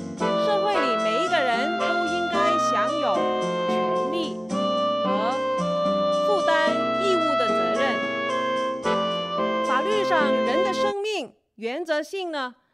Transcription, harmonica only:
0.21 0.28 A4 medium
0.21 0.29 B4 medium
0.21 0.70 D5 medium
0.75 0.83 B4 medium
0.75 0.83 C#5 medium
0.75 1.29 E5 medium
1.27 1.80 F5 medium
1.80 1.89 C5 medium
1.80 1.87 D5 medium
1.80 2.30 F5 loud
2.35 2.91 D#5 loud
2.89 3.18 D5 medium
3.16 4.23 C5 medium
4.52 5.09 D5 medium
5.07 5.63 C5 medium
5.62 6.70 D5 medium
6.69 7.76 E5 loud
7.77 8.32 C#5 medium
8.31 8.70 C5 medium
8.85 8.92 A4 medium
8.85 8.93 B4 medium
8.85 9.41 D5 loud
9.39 9.65 C5 medium
9.67 10.93 C5 medium

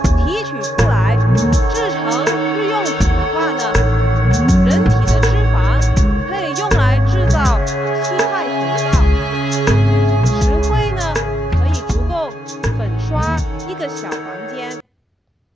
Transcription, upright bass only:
0.04 0.24 D#2 loud
0.78 1.37 A1 medium
1.37 1.51 D#2 loud
3.00 3.20 D#2 medium
3.75 4.34 A1 medium
4.34 4.49 D#2 loud
4.49 4.82 F#2 medium
4.86 5.05 A1 loud
5.07 5.94 A1 medium
5.97 6.16 C#2 medium
6.71 7.30 G#1 medium
7.30 7.43 C#2 loud
8.93 9.12 C#2 loud
9.68 10.26 G#1 medium
10.26 10.78 C#2 loud
10.78 11.50 G#1 medium
11.52 11.72 E2 medium
11.89 12.09 D#2 loud
12.64 13.22 A1 medium
13.22 13.36 D#2 loud

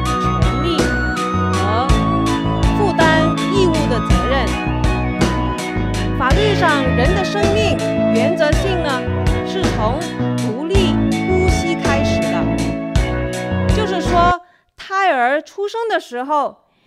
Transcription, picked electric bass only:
0.00 0.12 B1 medium
0.24 0.67 B1 medium
0.80 1.09 B1 loud
1.34 1.77 F#2 medium
1.89 2.32 A1 medium
2.44 2.88 A1 loud
3.00 3.29 A1 medium
3.56 3.99 A#1 medium
4.10 4.53 B1 loud
4.66 5.09 B1 loud
5.21 5.50 B1 medium
5.76 6.19 G#1 medium
6.30 6.60 A1 medium
6.86 7.15 E2 medium
7.42 7.71 F#1 loud
7.98 8.27 A2 medium
8.52 8.82 B1 medium
9.07 9.37 F#2 medium
9.62 9.92 G#1 loud
10.19 10.48 B2 medium
10.75 11.04 A1 medium
11.30 11.59 E2 medium
11.86 12.14 F#1 loud
12.41 12.70 A#1 medium
12.95 13.24 B1 medium
13.51 13.80 F#2 medium
14.05 14.31 G#1 loud

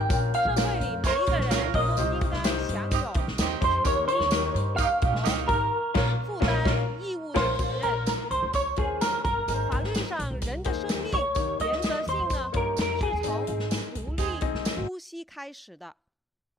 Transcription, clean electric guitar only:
0.00 0.30 G5 loud
0.35 1.06 F5 loud
1.07 1.75 C#5 medium
1.75 2.64 D#5 medium
3.64 3.86 C5 medium
3.87 4.07 C#5 medium
4.08 4.59 C#5 loud
4.59 4.76 C5 loud
4.76 5.47 F5 loud
5.48 6.38 A#4 medium
7.36 7.83 C5 loud
7.83 8.31 A#4 medium
8.31 8.54 C5 medium
8.55 8.79 C#5 medium
8.79 9.02 G#4 medium
9.01 9.23 A#4 medium
9.24 10.15 A#4 medium
11.14 11.61 C#5 medium
11.61 12.08 D#5 medium
12.09 12.52 C5 medium
12.57 12.79 A#4 medium
12.81 13.01 A#4 medium
13.03 14.89 G#4 medium

